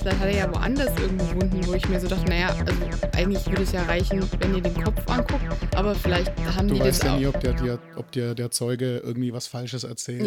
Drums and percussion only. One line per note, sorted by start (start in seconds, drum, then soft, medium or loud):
0.01 closed hi-hat soft
0.11 kick loud
0.11 snare loud
0.11 closed hi-hat medium
0.22 closed hi-hat soft
0.22 high bongo soft
0.33 open hi-hat loud
0.44 closed hi-hat soft
0.44 high bongo medium
0.54 kick loud
0.54 closed hi-hat medium
0.65 closed hi-hat soft
0.65 high bongo soft
0.76 open hi-hat loud
0.87 closed hi-hat soft
0.87 high bongo medium
0.98 kick loud
0.98 snare loud
0.98 closed hi-hat medium
1.08 closed hi-hat soft
1.19 open hi-hat medium
1.19 high bongo soft
1.30 closed hi-hat soft
1.41 kick loud
1.41 closed hi-hat medium
1.41 high bongo medium
1.52 closed hi-hat soft
1.62 open hi-hat loud
1.73 closed hi-hat soft
1.73 high bongo soft
1.84 kick loud
1.84 snare loud
1.84 closed hi-hat medium
1.95 closed hi-hat soft
1.95 high bongo medium
2.06 open hi-hat medium
2.16 closed hi-hat soft
2.27 kick loud
2.27 closed hi-hat medium
2.27 high bongo soft
2.38 closed hi-hat soft
2.49 open hi-hat loud
2.49 high bongo medium
2.60 closed hi-hat soft
2.70 kick loud
2.70 snare loud
2.70 closed hi-hat medium
2.81 closed hi-hat soft
2.81 high bongo soft
2.92 open hi-hat medium
3.03 closed hi-hat soft
3.03 high bongo medium
3.13 kick loud
3.13 closed hi-hat medium
3.24 closed hi-hat soft
3.35 open hi-hat loud
3.35 high bongo soft
3.46 closed hi-hat soft
3.57 kick loud
3.57 snare loud
3.57 closed hi-hat medium
3.57 high bongo medium
3.67 closed hi-hat soft
3.78 open hi-hat medium
3.89 closed hi-hat soft
3.89 high bongo soft
4.00 kick loud
4.00 closed hi-hat medium
4.11 closed hi-hat soft
4.11 high bongo medium
4.21 open hi-hat loud
4.32 closed hi-hat soft
4.43 kick loud
4.43 snare loud
4.43 closed hi-hat medium
4.43 high bongo soft
4.54 closed hi-hat soft
4.65 open hi-hat medium
4.65 high bongo medium
4.75 closed hi-hat soft
4.86 kick loud
4.86 closed hi-hat medium
4.97 closed hi-hat soft
4.97 high bongo soft
5.08 open hi-hat loud
5.18 high bongo medium
5.29 kick loud
5.29 snare loud
5.29 closed hi-hat medium
5.40 closed hi-hat soft
5.51 open hi-hat medium
5.51 high bongo soft
5.62 closed hi-hat soft
5.72 kick loud
5.72 closed hi-hat medium
5.72 high bongo medium
5.83 closed hi-hat soft
5.94 open hi-hat loud
6.05 snare soft
6.05 closed hi-hat soft
6.05 high bongo soft
6.16 kick loud
6.16 snare loud
6.16 closed hi-hat medium
6.26 closed hi-hat soft
6.26 high bongo medium
6.37 open hi-hat medium
6.48 closed hi-hat soft
6.59 kick loud
6.59 closed hi-hat medium
6.59 high bongo soft
6.70 closed hi-hat soft
6.80 open hi-hat loud
6.80 high bongo medium
6.91 closed hi-hat soft
7.02 kick loud
7.02 snare loud
7.02 closed hi-hat medium
7.13 closed hi-hat soft
7.13 high bongo soft
7.24 open hi-hat medium
7.34 high bongo medium
7.45 kick loud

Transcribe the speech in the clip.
Vielleicht hat er ja woanders irgendwo Wunden, wo ich mir so dachte, naja, also eigentlich würde es ja reichen, wenn ihr den Kopf anguckt, aber vielleicht haben du die das. Du weißt ja nie, ob der, der, ob der, der Zeuge irgendwie was Falsches erzählt.